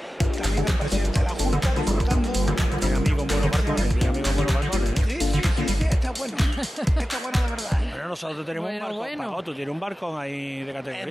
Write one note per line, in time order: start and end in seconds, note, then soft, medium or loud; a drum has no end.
0.20 0.28 G2 loud
0.20 5.88 G3 medium
0.20 0.54 A#3 medium
0.20 0.54 D4 medium
0.20 5.88 F4 medium
0.20 0.54 F4 medium
0.20 0.54 G4 medium
0.20 5.88 A#4 medium
0.20 kick loud
0.20 closed hi-hat medium
0.20 maracas medium
0.33 closed hi-hat soft
0.33 maracas soft
0.44 0.62 G1 loud
0.44 clap medium
0.44 open hi-hat medium
0.44 open hi-hat loud
0.44 maracas medium
0.57 0.63 D3 medium
0.57 0.66 A#3 medium
0.57 0.66 D4 medium
0.57 0.66 F4 medium
0.57 0.66 G4 loud
0.57 closed hi-hat soft
0.57 maracas soft
0.68 0.75 F3 medium
0.68 kick loud
0.68 snare loud
0.68 clap loud
0.68 closed hi-hat medium
0.68 maracas soft
0.81 0.87 D3 medium
0.81 closed hi-hat soft
0.81 maracas soft
0.91 1.10 G1 loud
0.91 0.96 G3 medium
0.91 1.03 A#3 medium
0.91 1.03 D4 medium
0.91 1.03 F4 medium
0.91 1.03 G4 medium
0.91 snare soft
0.91 closed hi-hat medium
0.91 open hi-hat medium
0.91 maracas medium
1.04 closed hi-hat soft
1.04 maracas soft
1.16 1.23 G2 loud
1.16 kick loud
1.16 closed hi-hat medium
1.16 maracas soft
1.28 closed hi-hat soft
1.28 maracas soft
1.39 1.58 G1 medium
1.39 1.51 A#3 medium
1.39 1.51 D4 medium
1.39 1.51 F4 medium
1.39 1.51 A4 loud
1.39 closed hi-hat medium
1.39 open hi-hat loud
1.39 maracas medium
1.53 1.58 D3 loud
1.53 closed hi-hat soft
1.53 maracas soft
1.63 1.71 F3 medium
1.63 kick loud
1.63 snare loud
1.63 clap loud
1.63 closed hi-hat medium
1.63 closed hi-hat loud
1.63 maracas soft
1.76 1.82 D3 medium
1.76 1.86 A#3 medium
1.76 1.86 D4 medium
1.76 1.86 F4 medium
1.76 1.86 A4 loud
1.76 snare soft
1.76 closed hi-hat soft
1.76 maracas soft
1.87 2.05 G1 loud
1.87 1.91 G3 medium
1.87 closed hi-hat medium
1.87 open hi-hat medium
1.87 maracas medium
2.00 kick medium
2.00 closed hi-hat soft
2.00 maracas soft
2.10 2.18 G2 loud
2.10 2.45 A#3 medium
2.10 2.45 D4 medium
2.10 2.45 F4 medium
2.10 2.45 G4 medium
2.10 kick loud
2.10 closed hi-hat medium
2.10 maracas medium
2.24 snare soft
2.24 closed hi-hat soft
2.24 maracas soft
2.34 2.53 G1 loud
2.34 closed hi-hat medium
2.34 open hi-hat loud
2.34 maracas medium
2.47 2.54 D3 loud
2.47 2.57 A#3 medium
2.47 2.57 D4 medium
2.47 2.57 F4 medium
2.47 2.57 G4 loud
2.47 snare soft
2.47 closed hi-hat soft
2.47 maracas soft
2.58 2.66 F3 medium
2.58 kick loud
2.58 snare loud
2.58 clap loud
2.58 closed hi-hat medium
2.58 maracas soft
2.71 2.77 D3 medium
2.71 closed hi-hat soft
2.71 maracas soft
2.82 3.01 G1 loud
2.82 2.87 G3 medium
2.82 2.94 A#3 medium
2.82 2.94 D4 medium
2.82 2.94 F4 medium
2.82 2.94 G4 medium
2.82 closed hi-hat medium
2.82 open hi-hat medium
2.82 maracas medium
2.95 closed hi-hat soft
2.95 maracas soft
3.06 3.13 G2 loud
3.06 kick loud
3.06 closed hi-hat medium
3.06 maracas medium
3.18 closed hi-hat soft
3.18 maracas soft
3.30 3.48 G1 medium
3.30 3.41 A#3 medium
3.30 3.41 D4 medium
3.30 3.41 F4 medium
3.30 3.41 A4 loud
3.30 snare loud
3.30 clap medium
3.30 closed hi-hat medium
3.30 open hi-hat loud
3.30 maracas medium
3.43 3.49 D3 loud
3.43 closed hi-hat soft
3.43 maracas soft
3.54 3.61 F3 medium
3.54 kick loud
3.54 snare soft
3.54 clap loud
3.54 closed hi-hat medium
3.54 maracas medium
3.67 3.73 D3 medium
3.67 3.76 A#3 medium
3.67 3.76 D4 medium
3.67 3.76 F4 medium
3.67 3.76 A4 loud
3.67 closed hi-hat soft
3.67 maracas soft
3.77 3.96 G1 loud
3.77 3.82 G3 medium
3.77 closed hi-hat medium
3.77 open hi-hat medium
3.77 maracas medium
3.91 kick medium
3.91 closed hi-hat soft
3.91 maracas soft
4.01 4.09 G2 loud
4.01 4.35 A#3 medium
4.01 4.35 D4 medium
4.01 4.35 F4 medium
4.01 4.35 G4 medium
4.01 kick loud
4.01 closed hi-hat medium
4.01 maracas medium
4.14 closed hi-hat soft
4.14 maracas soft
4.25 4.43 G1 loud
4.25 clap medium
4.25 open hi-hat medium
4.25 open hi-hat loud
4.25 maracas medium
4.38 4.44 D3 loud
4.38 4.47 A#3 medium
4.38 4.47 D4 medium
4.38 4.47 F4 medium
4.38 4.47 G4 loud
4.38 closed hi-hat soft
4.38 maracas soft
4.49 4.56 F3 medium
4.49 kick loud
4.49 snare loud
4.49 clap loud
4.49 closed hi-hat medium
4.49 maracas medium
4.62 4.68 D3 medium
4.62 closed hi-hat soft
4.62 maracas soft
4.72 4.91 G1 loud
4.72 4.77 G3 medium
4.72 4.84 A#3 medium
4.72 4.84 D4 medium
4.72 4.84 F4 medium
4.72 4.84 G4 medium
4.72 snare soft
4.72 closed hi-hat medium
4.72 open hi-hat loud
4.72 maracas medium
4.86 closed hi-hat soft
4.86 maracas soft
4.96 5.04 G2 loud
4.96 kick loud
4.96 closed hi-hat medium
4.96 maracas medium
5.10 closed hi-hat soft
5.10 maracas soft
5.20 5.39 G1 medium
5.20 5.32 A#3 medium
5.20 5.32 D4 medium
5.20 5.32 F4 medium
5.20 5.32 A4 loud
5.20 closed hi-hat medium
5.20 open hi-hat loud
5.20 maracas medium
5.33 5.39 D3 loud
5.33 closed hi-hat soft
5.33 maracas soft
5.44 5.51 F3 medium
5.44 kick loud
5.44 snare loud
5.44 clap loud
5.44 closed hi-hat medium
5.44 maracas medium
5.57 5.63 D3 medium
5.57 5.66 A#3 medium
5.57 5.67 D4 medium
5.57 5.67 F4 medium
5.57 5.67 A4 loud
5.57 snare soft
5.57 closed hi-hat soft
5.57 maracas soft
5.68 5.86 G1 loud
5.68 5.72 G3 medium
5.68 closed hi-hat medium
5.68 open hi-hat medium
5.68 maracas medium
5.81 kick medium
5.81 closed hi-hat soft
5.81 maracas soft
5.92 kick loud
5.92 closed hi-hat medium
6.05 closed hi-hat soft
6.15 open hi-hat loud
6.29 closed hi-hat soft
6.39 kick loud
6.39 clap loud
6.39 closed hi-hat medium
6.53 closed hi-hat soft
6.63 open hi-hat medium
6.76 closed hi-hat soft
6.87 kick loud
6.87 closed hi-hat medium
7.00 closed hi-hat soft
7.11 clap medium
7.11 open hi-hat loud
7.24 closed hi-hat soft
7.35 kick loud
7.35 clap loud
7.35 closed hi-hat medium
7.48 closed hi-hat soft
7.59 open hi-hat medium
7.72 kick medium
7.72 closed hi-hat soft